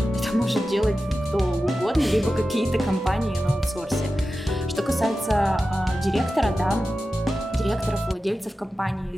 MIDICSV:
0, 0, Header, 1, 5, 480
1, 0, Start_track
1, 0, Key_signature, 2, "minor"
1, 0, Tempo, 559858
1, 1911, Time_signature, 4, 2, 24, 8
1, 6987, End_track
2, 0, Start_track
2, 0, Title_t, "Analog synth lead"
2, 0, Program_c, 0, 81
2, 0, Note_on_c, 0, 73, 92
2, 469, Note_on_c, 0, 71, 84
2, 482, Note_off_c, 0, 73, 0
2, 702, Note_on_c, 0, 74, 102
2, 715, Note_off_c, 0, 71, 0
2, 1422, Note_off_c, 0, 74, 0
2, 1427, Note_on_c, 0, 76, 90
2, 1667, Note_on_c, 0, 74, 77
2, 1680, Note_off_c, 0, 76, 0
2, 1903, Note_off_c, 0, 74, 0
2, 1908, Note_on_c, 0, 72, 87
2, 2390, Note_on_c, 0, 71, 83
2, 2403, Note_off_c, 0, 72, 0
2, 2634, Note_on_c, 0, 74, 93
2, 2647, Note_off_c, 0, 71, 0
2, 3593, Note_off_c, 0, 74, 0
2, 4084, Note_on_c, 0, 73, 79
2, 4320, Note_on_c, 0, 74, 82
2, 4333, Note_off_c, 0, 73, 0
2, 4568, Note_on_c, 0, 76, 89
2, 4581, Note_off_c, 0, 74, 0
2, 4797, Note_on_c, 0, 78, 97
2, 4810, Note_off_c, 0, 76, 0
2, 5049, Note_on_c, 0, 79, 96
2, 5062, Note_off_c, 0, 78, 0
2, 5280, Note_off_c, 0, 79, 0
2, 5288, Note_on_c, 0, 76, 88
2, 5528, Note_on_c, 0, 74, 74
2, 5541, Note_off_c, 0, 76, 0
2, 5763, Note_on_c, 0, 73, 84
2, 5776, Note_off_c, 0, 74, 0
2, 6244, Note_on_c, 0, 76, 84
2, 6257, Note_off_c, 0, 73, 0
2, 6477, Note_off_c, 0, 76, 0
2, 6485, Note_on_c, 0, 76, 94
2, 6987, Note_off_c, 0, 76, 0
2, 6987, End_track
3, 0, Start_track
3, 0, Title_t, "Grand piano"
3, 0, Program_c, 1, 0
3, 0, Control_c, 1, 64, 127
3, 0, Note_on_c, 1, 54, 53
3, 0, Note_on_c, 1, 57, 55
3, 0, Note_on_c, 1, 59, 55
3, 3, Note_on_c, 1, 62, 56
3, 4, Control_c, 1, 64, 0
3, 5, Note_on_c, 1, 69, 64
3, 153, Control_c, 1, 64, 127
3, 1874, Note_off_c, 1, 54, 0
3, 1877, Note_off_c, 1, 59, 0
3, 1879, Note_off_c, 1, 57, 0
3, 1883, Note_off_c, 1, 62, 0
3, 1884, Note_off_c, 1, 69, 0
3, 1905, Note_on_c, 1, 55, 59
3, 1911, Note_on_c, 1, 62, 54
3, 1916, Note_on_c, 1, 63, 52
3, 1921, Control_c, 1, 64, 0
3, 1921, Note_on_c, 1, 65, 52
3, 1925, Note_on_c, 1, 69, 67
3, 2084, Control_c, 1, 64, 127
3, 3319, Note_off_c, 1, 55, 0
3, 3322, Note_off_c, 1, 62, 0
3, 3325, Note_off_c, 1, 63, 0
3, 3328, Note_off_c, 1, 65, 0
3, 3330, Note_off_c, 1, 69, 0
3, 3350, Note_on_c, 1, 55, 52
3, 3354, Note_on_c, 1, 62, 47
3, 3358, Note_on_c, 1, 63, 55
3, 3359, Note_on_c, 1, 65, 51
3, 3362, Note_on_c, 1, 69, 59
3, 3814, Note_off_c, 1, 55, 0
3, 3818, Note_off_c, 1, 62, 0
3, 3827, Note_on_c, 1, 55, 70
3, 3831, Note_on_c, 1, 62, 61
3, 3835, Note_off_c, 1, 63, 0
3, 3835, Note_off_c, 1, 65, 0
3, 3837, Note_off_c, 1, 69, 0
3, 3838, Note_on_c, 1, 64, 60
3, 3840, Note_on_c, 1, 66, 63
3, 3843, Control_c, 1, 64, 0
3, 3847, Note_on_c, 1, 71, 77
3, 4014, Control_c, 1, 64, 127
3, 5475, Note_off_c, 1, 55, 0
3, 5477, Note_off_c, 1, 62, 0
3, 5481, Note_off_c, 1, 64, 0
3, 5482, Note_off_c, 1, 66, 0
3, 5486, Note_off_c, 1, 71, 0
3, 5507, Note_on_c, 1, 55, 43
3, 5509, Note_on_c, 1, 62, 44
3, 5512, Note_on_c, 1, 64, 45
3, 5514, Note_on_c, 1, 66, 42
3, 5517, Note_on_c, 1, 71, 53
3, 5739, Note_off_c, 1, 64, 0
3, 5741, Note_on_c, 1, 57, 52
3, 5748, Note_on_c, 1, 61, 51
3, 5749, Note_off_c, 1, 55, 0
3, 5750, Note_off_c, 1, 62, 0
3, 5750, Note_off_c, 1, 71, 0
3, 5752, Note_on_c, 1, 64, 53
3, 5753, Note_off_c, 1, 66, 0
3, 5758, Note_on_c, 1, 67, 49
3, 5761, Control_c, 1, 64, 0
3, 5763, Note_on_c, 1, 71, 68
3, 5901, Control_c, 1, 64, 127
3, 6987, Note_off_c, 1, 57, 0
3, 6987, Note_off_c, 1, 61, 0
3, 6987, Note_off_c, 1, 64, 0
3, 6987, Note_off_c, 1, 67, 0
3, 6987, Note_off_c, 1, 71, 0
3, 6987, End_track
4, 0, Start_track
4, 0, Title_t, "Fingered electric bass"
4, 0, Program_c, 2, 33
4, 0, Note_on_c, 2, 35, 101
4, 196, Note_off_c, 2, 35, 0
4, 352, Note_on_c, 2, 47, 82
4, 453, Note_off_c, 2, 47, 0
4, 716, Note_on_c, 2, 35, 85
4, 917, Note_off_c, 2, 35, 0
4, 953, Note_on_c, 2, 38, 88
4, 1155, Note_off_c, 2, 38, 0
4, 1195, Note_on_c, 2, 35, 68
4, 1396, Note_off_c, 2, 35, 0
4, 1429, Note_on_c, 2, 47, 88
4, 1531, Note_off_c, 2, 47, 0
4, 1673, Note_on_c, 2, 37, 72
4, 1774, Note_off_c, 2, 37, 0
4, 1789, Note_on_c, 2, 30, 79
4, 1892, Note_off_c, 2, 30, 0
4, 1913, Note_on_c, 2, 29, 98
4, 2115, Note_off_c, 2, 29, 0
4, 2272, Note_on_c, 2, 29, 85
4, 2475, Note_off_c, 2, 29, 0
4, 2632, Note_on_c, 2, 31, 83
4, 2835, Note_off_c, 2, 31, 0
4, 2868, Note_on_c, 2, 29, 101
4, 3072, Note_off_c, 2, 29, 0
4, 3352, Note_on_c, 2, 31, 71
4, 3592, Note_off_c, 2, 31, 0
4, 3592, Note_on_c, 2, 29, 76
4, 3795, Note_off_c, 2, 29, 0
4, 3831, Note_on_c, 2, 28, 98
4, 4034, Note_off_c, 2, 28, 0
4, 4189, Note_on_c, 2, 40, 81
4, 4291, Note_off_c, 2, 40, 0
4, 4551, Note_on_c, 2, 28, 84
4, 4754, Note_off_c, 2, 28, 0
4, 4792, Note_on_c, 2, 31, 87
4, 4995, Note_off_c, 2, 31, 0
4, 5032, Note_on_c, 2, 28, 68
4, 5235, Note_off_c, 2, 28, 0
4, 5269, Note_on_c, 2, 40, 86
4, 5371, Note_off_c, 2, 40, 0
4, 5513, Note_on_c, 2, 30, 73
4, 5613, Note_off_c, 2, 30, 0
4, 5624, Note_on_c, 2, 31, 75
4, 5751, Note_off_c, 2, 31, 0
4, 5751, Note_on_c, 2, 33, 97
4, 5954, Note_off_c, 2, 33, 0
4, 6110, Note_on_c, 2, 33, 83
4, 6313, Note_off_c, 2, 33, 0
4, 6467, Note_on_c, 2, 35, 84
4, 6671, Note_off_c, 2, 35, 0
4, 6708, Note_on_c, 2, 33, 92
4, 6912, Note_off_c, 2, 33, 0
4, 6987, End_track
5, 0, Start_track
5, 0, Title_t, "Drums"
5, 0, Note_on_c, 9, 42, 80
5, 83, Note_off_c, 9, 42, 0
5, 118, Note_on_c, 9, 42, 45
5, 204, Note_off_c, 9, 42, 0
5, 238, Note_on_c, 9, 42, 57
5, 323, Note_off_c, 9, 42, 0
5, 358, Note_on_c, 9, 42, 54
5, 444, Note_off_c, 9, 42, 0
5, 481, Note_on_c, 9, 38, 110
5, 566, Note_off_c, 9, 38, 0
5, 598, Note_on_c, 9, 42, 43
5, 683, Note_off_c, 9, 42, 0
5, 712, Note_on_c, 9, 42, 65
5, 714, Note_on_c, 9, 36, 78
5, 797, Note_off_c, 9, 42, 0
5, 800, Note_off_c, 9, 36, 0
5, 837, Note_on_c, 9, 42, 46
5, 923, Note_off_c, 9, 42, 0
5, 954, Note_on_c, 9, 36, 80
5, 956, Note_on_c, 9, 42, 77
5, 1040, Note_off_c, 9, 36, 0
5, 1042, Note_off_c, 9, 42, 0
5, 1076, Note_on_c, 9, 42, 51
5, 1162, Note_off_c, 9, 42, 0
5, 1195, Note_on_c, 9, 36, 80
5, 1197, Note_on_c, 9, 42, 71
5, 1202, Note_on_c, 9, 38, 32
5, 1281, Note_off_c, 9, 36, 0
5, 1283, Note_off_c, 9, 42, 0
5, 1288, Note_off_c, 9, 38, 0
5, 1315, Note_on_c, 9, 42, 44
5, 1401, Note_off_c, 9, 42, 0
5, 1443, Note_on_c, 9, 38, 98
5, 1529, Note_off_c, 9, 38, 0
5, 1548, Note_on_c, 9, 42, 47
5, 1633, Note_off_c, 9, 42, 0
5, 1671, Note_on_c, 9, 42, 62
5, 1672, Note_on_c, 9, 36, 87
5, 1757, Note_off_c, 9, 42, 0
5, 1758, Note_off_c, 9, 36, 0
5, 1793, Note_on_c, 9, 42, 46
5, 1879, Note_off_c, 9, 42, 0
5, 1910, Note_on_c, 9, 42, 83
5, 1996, Note_off_c, 9, 42, 0
5, 2033, Note_on_c, 9, 42, 43
5, 2119, Note_off_c, 9, 42, 0
5, 2153, Note_on_c, 9, 42, 51
5, 2239, Note_off_c, 9, 42, 0
5, 2273, Note_on_c, 9, 42, 54
5, 2359, Note_off_c, 9, 42, 0
5, 2399, Note_on_c, 9, 38, 101
5, 2484, Note_off_c, 9, 38, 0
5, 2513, Note_on_c, 9, 42, 51
5, 2520, Note_on_c, 9, 38, 34
5, 2599, Note_off_c, 9, 42, 0
5, 2606, Note_off_c, 9, 38, 0
5, 2626, Note_on_c, 9, 42, 65
5, 2631, Note_on_c, 9, 36, 75
5, 2712, Note_off_c, 9, 42, 0
5, 2717, Note_off_c, 9, 36, 0
5, 2755, Note_on_c, 9, 42, 41
5, 2840, Note_off_c, 9, 42, 0
5, 2871, Note_on_c, 9, 42, 86
5, 2957, Note_off_c, 9, 42, 0
5, 2988, Note_on_c, 9, 42, 47
5, 3074, Note_off_c, 9, 42, 0
5, 3112, Note_on_c, 9, 42, 66
5, 3113, Note_on_c, 9, 36, 85
5, 3198, Note_off_c, 9, 42, 0
5, 3199, Note_off_c, 9, 36, 0
5, 3234, Note_on_c, 9, 42, 42
5, 3320, Note_off_c, 9, 42, 0
5, 3359, Note_on_c, 9, 38, 93
5, 3444, Note_off_c, 9, 38, 0
5, 3466, Note_on_c, 9, 42, 53
5, 3552, Note_off_c, 9, 42, 0
5, 3591, Note_on_c, 9, 36, 84
5, 3591, Note_on_c, 9, 42, 64
5, 3677, Note_off_c, 9, 36, 0
5, 3677, Note_off_c, 9, 42, 0
5, 3711, Note_on_c, 9, 42, 44
5, 3796, Note_off_c, 9, 42, 0
5, 3831, Note_on_c, 9, 36, 105
5, 3832, Note_on_c, 9, 42, 92
5, 3917, Note_off_c, 9, 36, 0
5, 3918, Note_off_c, 9, 42, 0
5, 3953, Note_on_c, 9, 42, 42
5, 4039, Note_off_c, 9, 42, 0
5, 4072, Note_on_c, 9, 42, 55
5, 4158, Note_off_c, 9, 42, 0
5, 4194, Note_on_c, 9, 42, 51
5, 4280, Note_off_c, 9, 42, 0
5, 4317, Note_on_c, 9, 38, 111
5, 4403, Note_off_c, 9, 38, 0
5, 4432, Note_on_c, 9, 42, 47
5, 4518, Note_off_c, 9, 42, 0
5, 4546, Note_on_c, 9, 42, 68
5, 4551, Note_on_c, 9, 36, 82
5, 4632, Note_off_c, 9, 42, 0
5, 4636, Note_off_c, 9, 36, 0
5, 4676, Note_on_c, 9, 42, 44
5, 4761, Note_off_c, 9, 42, 0
5, 4791, Note_on_c, 9, 36, 77
5, 4792, Note_on_c, 9, 42, 82
5, 4877, Note_off_c, 9, 36, 0
5, 4877, Note_off_c, 9, 42, 0
5, 4911, Note_on_c, 9, 42, 56
5, 4997, Note_off_c, 9, 42, 0
5, 5033, Note_on_c, 9, 36, 74
5, 5037, Note_on_c, 9, 42, 73
5, 5042, Note_on_c, 9, 38, 30
5, 5119, Note_off_c, 9, 36, 0
5, 5123, Note_off_c, 9, 42, 0
5, 5128, Note_off_c, 9, 38, 0
5, 5155, Note_on_c, 9, 42, 42
5, 5241, Note_off_c, 9, 42, 0
5, 5277, Note_on_c, 9, 38, 96
5, 5362, Note_off_c, 9, 38, 0
5, 5387, Note_on_c, 9, 42, 53
5, 5473, Note_off_c, 9, 42, 0
5, 5510, Note_on_c, 9, 36, 76
5, 5512, Note_on_c, 9, 42, 63
5, 5596, Note_off_c, 9, 36, 0
5, 5598, Note_off_c, 9, 42, 0
5, 5631, Note_on_c, 9, 42, 45
5, 5716, Note_off_c, 9, 42, 0
5, 5749, Note_on_c, 9, 42, 88
5, 5835, Note_off_c, 9, 42, 0
5, 5871, Note_on_c, 9, 42, 47
5, 5957, Note_off_c, 9, 42, 0
5, 5988, Note_on_c, 9, 42, 56
5, 6073, Note_off_c, 9, 42, 0
5, 6113, Note_on_c, 9, 42, 52
5, 6199, Note_off_c, 9, 42, 0
5, 6233, Note_on_c, 9, 38, 103
5, 6318, Note_off_c, 9, 38, 0
5, 6351, Note_on_c, 9, 42, 48
5, 6437, Note_off_c, 9, 42, 0
5, 6461, Note_on_c, 9, 42, 64
5, 6468, Note_on_c, 9, 36, 72
5, 6547, Note_off_c, 9, 42, 0
5, 6554, Note_off_c, 9, 36, 0
5, 6590, Note_on_c, 9, 42, 40
5, 6676, Note_off_c, 9, 42, 0
5, 6708, Note_on_c, 9, 42, 80
5, 6793, Note_off_c, 9, 42, 0
5, 6826, Note_on_c, 9, 42, 53
5, 6912, Note_off_c, 9, 42, 0
5, 6950, Note_on_c, 9, 36, 85
5, 6952, Note_on_c, 9, 42, 69
5, 6957, Note_on_c, 9, 38, 34
5, 6987, Note_off_c, 9, 36, 0
5, 6987, Note_off_c, 9, 38, 0
5, 6987, Note_off_c, 9, 42, 0
5, 6987, End_track
0, 0, End_of_file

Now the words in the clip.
это может делать кто угодно, либо какие-то компании на аутсорсе. Что касается э, директора, да, директоров, владельцев компании.